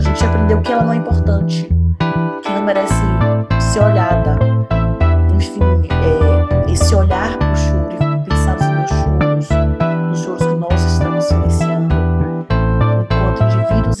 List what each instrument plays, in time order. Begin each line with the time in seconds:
Already playing: fingered electric bass D2
0.05 tine electric piano D4 E4 A4 E5
0.21 fingered electric bass E2, tine electric piano D4 E4 G4 B4
0.66 tine electric piano D4 E4 G4 B4
0.81 fingered electric bass E3
1.11 fingered electric bass E2
1.25 fingered electric bass E2
1.41 fingered electric bass E3
1.70 fingered electric bass E2
2.00 fingered electric bass E3, tine electric piano D4 E4 G4 B4
2.16 fingered electric bass E3
2.45 tine electric piano D4 E4 G4 A4
2.75 tine electric piano D4 E4 G4 A4
2.90 fingered electric bass A1, tine electric piano A3 C4 E4 A4 C5
3.20 fingered electric bass A2, analog synth lead D5
3.50 fingered electric bass A1, tine electric piano A3 C4 E4 A4 C5
3.81 fingered electric bass A2, analog synth lead E5
4.10 fingered electric bass A1, tine electric piano A3 C4 E4 A4 C5
4.26 fingered electric bass A1
4.41 fingered electric bass A2, analog synth lead C5
4.70 fingered electric bass A1, tine electric piano A3 C4 E4 A4 C5, analog synth lead E5
5.00 fingered electric bass E2, tine electric piano B3 D4 E4 G4 B4, analog synth lead E5
5.61 fingered electric bass E2, analog synth lead B4
5.90 fingered electric bass E1, tine electric piano B3 D4 E4 G4 B4
6.21 fingered electric bass E2, analog synth lead D5
6.50 fingered electric bass E1, tine electric piano B3 D4 E4 G4 D5
6.66 fingered electric bass E1
6.80 fingered electric bass E2, analog synth lead D5
7.10 fingered electric bass E1, tine electric piano B3 D4 E4 G4 B4
7.41 fingered electric bass D2, tine electric piano A3 D4 E4 A4 D5
8.01 fingered electric bass D3, analog synth lead E5
8.30 fingered electric bass D2, tine electric piano A3 D4 E4 A4 D5
8.61 fingered electric bass D3, analog synth lead G5
8.90 fingered electric bass D2, tine electric piano A3 D4 E4 A4 D5
9.06 fingered electric bass D2
9.20 fingered electric bass D3, analog synth lead D5
9.50 fingered electric bass D2, tine electric piano A3 D4 E4 A4 B4, analog synth lead E5
9.80 fingered electric bass E3, tine electric piano B3 D4 E4 G4 B4, analog synth lead E5
10.40 fingered electric bass E3, analog synth lead B4
10.70 fingered electric bass E2, tine electric piano B3 D4 E4 G4 B4
11.00 fingered electric bass E3, analog synth lead D5
11.30 fingered electric bass E2, tine electric piano B3 D4 E4 G4 A4
11.45 fingered electric bass E2
11.60 fingered electric bass E3, analog synth lead E5
11.90 fingered electric bass E2, tine electric piano B3 D4 E4 G4 B4
12.20 fingered electric bass E3
12.50 fingered electric bass A1, tine electric piano A3 C4 E4 A4 C5
12.81 fingered electric bass A2, analog synth lead D5
13.10 fingered electric bass A1, tine electric piano A3 C4 E4 A4 C5
13.40 fingered electric bass A2, analog synth lead E5
13.71 fingered electric bass A1, tine electric piano A3 C4 E4 A4 C5
13.86 fingered electric bass A1